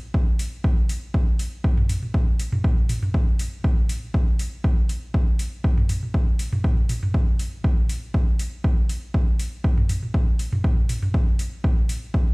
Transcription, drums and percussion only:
0.14 kick loud
0.39 open hi-hat medium
0.64 kick loud
0.89 open hi-hat medium
1.14 kick loud
1.39 open hi-hat medium
1.64 kick loud
1.77 mid tom medium
1.77 high tom medium
1.89 mid tom medium
1.89 open hi-hat medium
2.02 high tom medium
2.14 kick loud
2.39 open hi-hat medium
2.52 mid tom medium
2.52 high tom medium
2.64 kick loud
2.89 open hi-hat medium
2.89 high tom medium
3.03 mid tom medium
3.14 kick loud
3.39 open hi-hat medium
3.64 kick loud
3.64 high tom medium
3.89 open hi-hat medium
4.14 kick loud
4.39 open hi-hat medium
4.64 kick loud
4.89 open hi-hat medium
5.14 kick loud
5.39 open hi-hat medium
5.64 kick loud
5.78 mid tom medium
5.78 high tom medium
5.89 mid tom medium
5.89 open hi-hat medium
6.03 high tom medium
6.14 kick loud
6.39 open hi-hat medium
6.53 mid tom medium
6.53 high tom medium
6.64 kick loud
6.89 open hi-hat medium
6.89 high tom medium
7.03 mid tom medium
7.14 kick loud
7.39 open hi-hat medium
7.64 kick loud
7.64 high tom soft
7.89 open hi-hat medium
8.14 kick loud
8.39 open hi-hat medium
8.64 kick loud
8.89 open hi-hat medium
9.14 kick loud
9.39 open hi-hat medium
9.64 kick loud
9.78 mid tom medium
9.78 high tom medium
9.89 mid tom medium
9.89 open hi-hat medium
10.03 high tom medium
10.14 kick loud
10.39 open hi-hat medium
10.53 mid tom medium
10.53 high tom medium
10.64 kick loud
10.89 open hi-hat medium
10.89 high tom medium
11.02 mid tom medium
11.14 kick loud
11.39 open hi-hat medium
11.64 kick loud
11.64 high tom medium
11.89 open hi-hat medium
12.14 kick medium

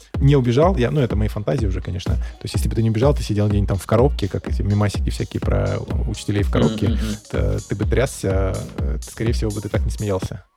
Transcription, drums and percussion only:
0.14 kick loud
0.38 open hi-hat medium
0.62 kick loud
0.86 open hi-hat medium
1.10 kick loud
1.34 open hi-hat medium
1.58 kick loud
1.82 open hi-hat loud
2.06 kick loud
2.30 open hi-hat loud
2.54 kick loud
2.78 open hi-hat loud
3.02 kick loud
3.26 open hi-hat loud
3.41 open hi-hat medium
3.50 kick loud
3.74 open hi-hat loud
3.98 kick loud
4.22 open hi-hat loud
4.46 kick loud
4.70 open hi-hat loud
4.94 kick loud
5.18 open hi-hat loud
5.42 kick loud
5.66 open hi-hat loud
5.90 kick loud
6.14 open hi-hat loud
6.38 kick loud
6.62 open hi-hat loud
6.86 kick loud
7.10 open hi-hat loud
7.25 open hi-hat medium
7.34 kick loud
7.58 open hi-hat loud
7.82 kick loud
8.06 open hi-hat medium
8.30 kick loud
8.54 open hi-hat loud
8.78 kick loud
9.02 open hi-hat loud
9.26 kick loud
9.50 open hi-hat loud
9.74 kick loud
9.98 open hi-hat medium
10.22 kick loud

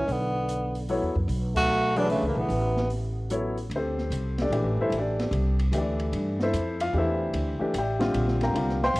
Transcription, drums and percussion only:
0.09 open hi-hat soft
0.49 closed hi-hat medium
0.75 open hi-hat soft
0.89 open hi-hat soft
1.16 kick soft
1.29 open hi-hat medium
1.56 kick medium
1.56 crash medium
1.96 open hi-hat soft
2.10 open hi-hat soft
2.50 open hi-hat soft
2.77 snare soft
2.90 open hi-hat soft
3.30 closed hi-hat medium
3.57 open hi-hat soft
3.71 ride medium
3.98 snare soft
4.12 hi-hat pedal medium
4.12 ride medium
4.38 snare soft
4.38 ride soft
4.52 ride medium
4.92 ride medium
5.19 snare soft
5.19 ride soft
5.33 ride medium
5.59 ride soft
5.73 hi-hat pedal medium
5.73 ride medium
6.00 ride soft
6.13 ride medium
6.40 snare medium
6.54 hi-hat pedal medium
6.54 ride medium
6.80 ride medium
7.34 ride medium
7.74 hi-hat pedal medium
7.74 ride medium
8.01 snare medium
8.01 ride soft
8.14 ride medium
8.28 snare soft
8.41 snare soft
8.41 ride soft
8.55 ride medium
8.69 snare soft
8.82 snare soft
8.96 hi-hat pedal medium
8.96 ride medium

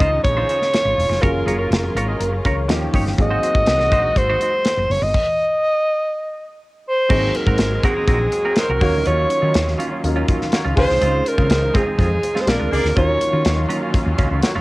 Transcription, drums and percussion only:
0.00 kick loud
0.00 closed hi-hat medium
0.25 kick medium
0.25 closed hi-hat medium
0.49 closed hi-hat medium
0.62 snare soft
0.74 snare medium
0.74 closed hi-hat medium
0.99 open hi-hat medium
1.12 snare soft
1.23 kick loud
1.23 closed hi-hat medium
1.48 closed hi-hat medium
1.72 snare loud
1.72 closed hi-hat medium
1.97 closed hi-hat medium
2.21 closed hi-hat medium
2.45 kick medium
2.45 closed hi-hat medium
2.69 snare medium
2.69 closed hi-hat medium
2.94 kick medium
2.94 open hi-hat medium
3.07 snare soft
3.18 kick medium
3.18 closed hi-hat medium
3.43 closed hi-hat medium
3.55 kick medium
3.67 snare loud
3.67 closed hi-hat medium
3.80 snare soft
3.92 kick loud
3.92 closed hi-hat medium
4.16 kick medium
4.16 closed hi-hat medium
4.41 closed hi-hat medium
4.65 snare medium
4.65 closed hi-hat loud
4.91 open hi-hat medium
5.14 kick medium
5.14 crash medium
7.10 kick loud
7.10 crash medium
7.35 closed hi-hat medium
7.47 kick medium
7.58 snare loud
7.58 closed hi-hat medium
7.83 kick loud
7.83 closed hi-hat medium
8.08 kick loud
8.08 closed hi-hat medium
8.32 closed hi-hat medium
8.56 snare loud
8.56 closed hi-hat medium
8.81 kick loud
8.81 open hi-hat medium
9.06 closed hi-hat medium
9.30 closed hi-hat medium
9.54 snare loud
9.54 closed hi-hat medium
9.68 snare soft
9.80 closed hi-hat medium
10.04 closed hi-hat loud
10.28 kick medium
10.28 closed hi-hat medium
10.41 snare soft
10.52 snare loud
10.52 closed hi-hat medium
10.77 kick loud
10.77 open hi-hat medium
10.90 snare soft
11.01 closed hi-hat medium
11.26 closed hi-hat medium
11.38 kick medium
11.50 snare loud
11.50 closed hi-hat medium
11.75 kick loud
11.75 closed hi-hat medium
11.99 kick loud
11.99 closed hi-hat medium
12.23 closed hi-hat medium
12.36 snare soft
12.47 snare loud
12.47 closed hi-hat medium
12.73 open hi-hat medium
12.85 snare soft
12.97 kick loud
12.97 closed hi-hat medium
13.21 closed hi-hat medium
13.45 snare loud
13.45 closed hi-hat medium
13.70 closed hi-hat medium
13.94 kick loud
13.94 closed hi-hat medium
14.18 kick medium
14.18 closed hi-hat medium
14.42 snare loud
14.42 closed hi-hat medium

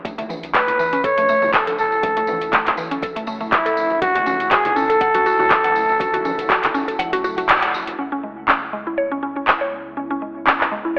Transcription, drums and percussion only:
0.05 kick loud
0.05 closed hi-hat medium
0.05 tambourine medium
0.05 high conga medium
0.18 closed hi-hat soft
0.18 tambourine soft
0.18 low conga medium
0.29 tambourine medium
0.29 high conga medium
0.43 closed hi-hat soft
0.43 tambourine soft
0.43 muted conga soft
0.54 kick loud
0.54 clap loud
0.54 closed hi-hat medium
0.54 tambourine soft
0.67 closed hi-hat soft
0.67 low conga medium
0.79 tambourine medium
0.79 muted conga soft
0.92 closed hi-hat soft
0.92 tambourine soft
1.04 kick loud
1.04 closed hi-hat medium
1.04 tambourine soft
1.18 closed hi-hat soft
1.18 tambourine soft
1.18 muted conga soft
1.18 high conga medium
1.29 tambourine medium
1.42 tambourine soft
1.42 high conga medium
1.42 low conga medium
1.53 kick loud
1.53 clap loud
1.53 closed hi-hat medium
1.53 tambourine medium
1.53 muted conga soft
1.67 closed hi-hat soft
1.67 tambourine soft
1.67 high conga medium
1.78 tambourine medium
1.92 tambourine soft
1.92 muted conga soft
2.03 kick loud
2.03 closed hi-hat medium
2.03 tambourine soft
2.03 high conga loud
2.17 closed hi-hat soft
2.17 tambourine soft
2.17 low conga medium
2.27 tambourine medium
2.27 high conga loud
2.41 closed hi-hat soft
2.41 tambourine soft
2.41 muted conga medium
2.52 kick loud
2.52 clap medium
2.52 closed hi-hat medium
2.52 tambourine soft
2.52 high conga medium
2.66 clap medium
2.66 closed hi-hat soft
2.66 tambourine soft
2.66 low conga medium
2.77 tambourine medium
2.91 closed hi-hat soft
2.91 tambourine soft
3.02 kick loud
3.02 closed hi-hat medium
3.02 tambourine soft
3.02 high conga medium
3.16 closed hi-hat soft
3.16 tambourine soft
3.16 muted conga soft
3.27 tambourine medium
3.41 tambourine soft
3.41 high conga medium
3.52 kick loud
3.52 clap loud
3.52 closed hi-hat medium
3.52 muted conga soft
3.65 closed hi-hat soft
3.65 tambourine soft
3.77 tambourine loud
3.77 high conga medium
3.90 tambourine soft
3.90 muted conga medium
4.02 kick loud
4.02 closed hi-hat medium
4.02 tambourine soft
4.02 high conga loud
4.15 closed hi-hat soft
4.15 tambourine soft
4.15 low conga medium
4.26 tambourine medium
4.26 high conga medium
4.40 closed hi-hat soft
4.40 tambourine soft
4.40 muted conga medium
4.51 kick loud
4.51 clap loud
4.51 closed hi-hat medium
4.51 tambourine medium
4.65 closed hi-hat soft
4.65 tambourine soft
4.65 low conga loud
4.76 tambourine medium
4.76 muted conga soft
4.90 closed hi-hat soft
4.90 tambourine soft
5.01 kick loud
5.01 closed hi-hat medium
5.01 tambourine soft
5.14 closed hi-hat soft
5.14 tambourine soft
5.14 muted conga medium
5.14 high conga medium
5.26 tambourine medium
5.39 tambourine soft
5.39 high conga medium
5.39 low conga medium
5.50 kick loud
5.50 clap loud
5.50 closed hi-hat medium
5.50 tambourine soft
5.50 muted conga soft
5.64 closed hi-hat soft
5.64 tambourine soft
5.64 high conga medium
5.76 tambourine medium
5.89 tambourine soft
5.89 muted conga medium
6.00 kick loud
6.00 closed hi-hat medium
6.00 tambourine medium
6.00 high conga loud
6.13 closed hi-hat soft
6.13 tambourine soft
6.13 low conga medium
6.25 tambourine medium
6.25 high conga loud
6.39 closed hi-hat soft
6.39 tambourine soft
6.39 muted conga medium
6.50 kick loud
6.50 clap loud
6.50 closed hi-hat medium
6.50 high conga medium
6.63 clap medium
6.63 closed hi-hat soft
6.63 tambourine soft
6.63 low conga loud
6.75 tambourine medium
6.88 closed hi-hat soft
6.88 tambourine soft
6.99 closed hi-hat medium
6.99 tambourine medium
6.99 high conga medium
7.13 closed hi-hat soft
7.13 tambourine soft
7.13 muted conga soft
7.24 tambourine medium
7.37 closed hi-hat soft
7.37 tambourine soft
7.37 high conga medium
7.49 clap loud
7.49 closed hi-hat medium
7.49 tambourine soft
7.49 muted conga soft
7.62 closed hi-hat soft
7.62 tambourine soft
7.74 tambourine medium
7.74 high conga medium
7.87 closed hi-hat soft
7.87 tambourine soft
7.87 muted conga medium
8.48 clap medium
9.47 clap loud
10.47 clap loud
10.60 clap medium

